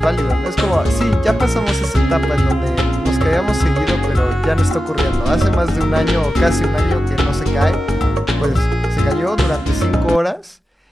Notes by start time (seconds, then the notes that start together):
Already playing: A#1 G#4
0.03 C5 D#5, cross-stick, shaker
0.18 A#3 C#4 F4 F#4 G#4 A#4, high agogo, shaker
0.30 G#4, kick, low woodblock, shaker
0.46 A#4 C#5, shaker
0.58 C#2 A#3 C#4 F4 G#4 C5 C#5 D#5, cross-stick, clap, open hi-hat, high agogo, shaker
0.72 mid tom, shaker
0.85 G#1 A#3 C#4 F4 G#4, kick, shaker
1.01 F#4 A#4, high agogo, shaker
1.12 kick, cross-stick, mid tom, shaker
1.28 A#1 A#3 C#4 F4 G#4, cross-stick, shaker
1.40 A#1 A#4, kick, high agogo, low woodblock, shaker
1.55 F#4 A#4, shaker
1.68 C#2, cross-stick, clap, open hi-hat, shaker
1.83 A#4 C#5, shaker
1.95 C#2 C4 C#4 F4 G#4, kick, high agogo, shaker
2.11 F4 G#4, shaker
2.23 F#4 A#4, cross-stick, shaker
2.38 C4 C#4 F4 G#4, kick, mid tom, high agogo, shaker
2.50 F4 G#4, low woodblock, shaker
2.66 shaker
2.78 A#1 C4 C#4 F4 G#4 C5, kick, cross-stick, clap, high agogo, shaker
2.93 shaker
3.05 C2 C4 C#4 F4 G#4, shaker
3.21 A#4 C#5, mid tom, high agogo, shaker
3.33 C5 D#5, cross-stick, shaker
3.48 C2 C4 C#4 F4 G#4, cross-stick, shaker
3.60 C#2, kick, high agogo, shaker
3.76 A#4 C#5, shaker
3.88 F#1 A#3 C#4 D#4 F#4, cross-stick, clap, shaker
4.03 A#4 C#5, shaker
4.15 F#4, kick, high agogo, shaker
4.31 D#4 F#4, shaker
4.43 F4 G#4, cross-stick, shaker
4.58 A#3 C#4 D#4 F#4, mid tom, high agogo, shaker
4.70 D#4 F4 F#4, low woodblock, shaker
4.87 shaker
4.98 F#1 A#3 C#4 D#4 F#4 A#4, kick, cross-stick, clap, high agogo, shaker
5.13 shaker
5.25 F1 A#3 C#4 D#4 F#4, shaker
5.41 A#4 C#5, mid tom, high agogo, shaker
5.53 C5 D#5, kick, cross-stick, shaker
5.68 F#1 A#3 C#4 D#4 F#4, cross-stick, shaker
5.81 F#1 A#4, high agogo, shaker
5.96 A#3 C#4 D#4 F#4 A#4 C#5, shaker
6.08 G#1 F#4 A#4, cross-stick, clap, shaker
6.23 shaker
6.35 F#1 A#3 C#4 D#4 F#4 G#4, kick, high agogo, shaker
6.51 F4 G#4, shaker
6.63 F#4 A#4, cross-stick, shaker
6.78 A#3 C#4 D#4 F#4, kick, mid tom, high agogo, shaker
6.90 D#4 F#4 G#4, low woodblock, shaker
7.07 shaker
7.18 F1 A#3 C#4 D#4 F#4 A#4, kick, cross-stick, clap, high agogo, shaker
7.33 shaker
7.45 F#1 A#3 C#4 D#4 F#4 A#4, shaker
7.61 A#4 C#5, mid tom, high agogo, shaker
7.73 C5 D#5, cross-stick, shaker
7.88 F#1 A#3 C#4 D#4 F#4, cross-stick, shaker
8.01 G#1, kick, high agogo, shaker
8.16 A#4 C#5, shaker
8.28 A#1 G#3 A#3 C#4 F4, cross-stick, clap, shaker
8.44 A#4 C#5, shaker
8.55 G#4, kick, high agogo, shaker
8.72 F4 G#4, shaker
8.84 F#4 A#4, cross-stick, shaker
8.98 G#3 A#3 C#4 F4, mid tom, high agogo, shaker
9.10 F4 G#4, low woodblock, shaker
9.27 shaker
9.38 C#2 G#3 A#3 C#4 F4 F#4 A#4, kick, cross-stick, clap, open hi-hat, high agogo, shaker
9.54 shaker
9.60 F4
9.66 G#1 G#3 A#3 C#4 D#4 F4, kick, shaker
9.81 A#4 C#5, mid tom, high agogo, shaker
9.93 A#1 C5 D#5, kick, cross-stick, shaker
10.08 A#1 G#3 A#3 C#4 D#4 F4, cross-stick, shaker